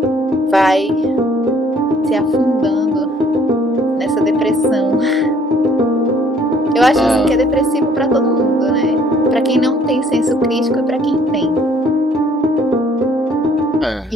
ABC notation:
X:1
M:4/4
L:1/16
Q:1/4=104
K:Eb
V:1 name="Felt piano"
C2 E2 D2 E C B,2 C2 D E D E | C2 E2 D2 E C B,2 C2 D E D E | C2 E2 D2 E C B,2 C2 D E D E | C2 E2 D2 E C B,2 C2 D E D E |
C2 E2 D2 E C B,2 C2 D E D E | C2 E2 D2 E C B,2 C2 D E D E |]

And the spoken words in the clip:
vai se afundando nessa depressão. Eu acho ah. assim que é depressivo para todo mundo, né? Para quem não tem senso crítico e para quem tem. É.